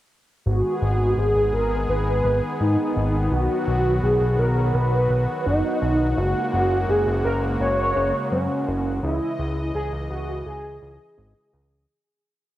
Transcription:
0.46 0.62 G#1 medium
0.46 6.14 D#3 medium
0.46 3.29 G#3 medium
0.46 6.14 B3 medium
0.46 1.19 F#4 loud
0.46 3.29 G#4 medium
0.82 1.14 G#1 medium
1.17 1.34 G#1 medium
1.17 1.53 G#4 medium
1.35 1.52 G#1 medium
1.53 1.86 G#1 medium
1.53 1.86 A#4 medium
1.89 2.22 G#1 medium
1.89 2.56 B4 loud
2.25 2.41 G#1 medium
2.60 2.77 G#2 medium
2.60 3.28 D#4 medium
2.96 3.29 G#1 medium
3.32 3.48 B1 loud
3.32 6.15 F#3 medium
3.32 4.05 F#4 loud
3.32 8.99 F#4 medium
3.67 4.00 B1 loud
4.03 4.20 B1 medium
4.03 4.38 G#4 loud
4.21 4.37 B1 medium
4.39 4.72 B1 medium
4.39 4.76 A#4 loud
4.75 5.07 B1 medium
4.75 5.45 B4 loud
5.10 5.27 B1 medium
5.46 5.62 F#1 medium
5.46 6.19 D#4 loud
5.82 6.14 B1 medium
6.17 6.34 F#1 loud
6.17 11.85 C#3 medium
6.17 11.85 G#3 medium
6.17 9.00 A#3 medium
6.17 6.90 F#4 loud
6.53 6.86 F#1 loud
6.89 7.05 F#1 medium
6.89 7.24 G#4 loud
7.07 7.23 F#1 medium
7.25 7.57 F#1 medium
7.25 7.39 A#4 loud
7.60 7.93 F#1 medium
7.60 8.28 C#5 loud
7.96 8.12 F#1 medium
8.32 8.48 F#2 medium
8.32 8.99 C#4 loud
8.68 9.00 F#1 medium
9.03 9.20 C#2 loud
9.03 11.86 E3 medium
9.03 9.71 E4 loud
9.03 11.86 D#5 medium
9.39 9.72 C#2 loud
9.75 9.91 C#2 medium
9.75 9.89 G#4 loud
9.93 10.09 C#2 medium
10.10 10.43 C#2 medium
10.10 10.43 F#4 loud
10.46 10.79 C#2 medium
10.46 11.49 G#4 loud
10.82 10.98 C#2 medium
11.18 11.34 G#1 medium
11.53 11.86 C#2 medium

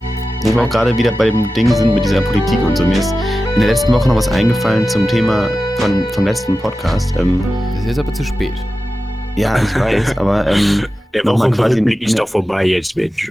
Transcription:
0.00 1.62 B1 medium
0.00 1.67 G3 medium
0.00 1.66 B3 soft
0.00 1.67 F#4 soft
0.00 1.67 A4 soft
0.00 7.39 A4 medium
0.00 7.37 F#5 medium
0.00 7.39 A5 medium
0.00 7.40 B5 medium
0.46 brush sweep soft
0.46 snare medium
0.46 hi-hat pedal medium
1.66 3.80 G1 medium
1.66 brush sweep soft
1.66 snare soft
1.70 2.07 D5 loud
2.06 2.37 B4 medium
2.36 2.70 G4 medium
2.48 7.39 G3 soft
2.52 7.42 B3 medium
2.52 7.44 F#4 medium
2.59 7.46 A4 medium
2.69 2.99 D4 medium
2.94 brush sweep soft
2.94 snare soft
2.94 hi-hat pedal medium
2.98 3.24 E4 medium
3.22 3.47 G4 medium
3.46 3.70 B4 medium
3.69 4.04 D5 loud
3.83 4.27 F#1 medium
4.03 4.36 C5 medium
4.30 6.82 B1 medium
4.30 brush sweep soft
4.30 snare soft
4.35 7.16 B4 medium
5.79 brush sweep soft
5.79 snare medium
5.79 hi-hat pedal medium
6.85 7.37 F#1 medium
6.85 snare soft
7.40 10.92 G1 medium
7.40 10.95 G3 soft
7.40 10.92 B3 medium
7.40 10.92 A4 medium
7.40 10.92 F#5 medium
7.40 10.93 A5 medium
7.44 11.00 B3 soft
7.44 11.03 F#4 soft
7.51 11.07 A4 soft

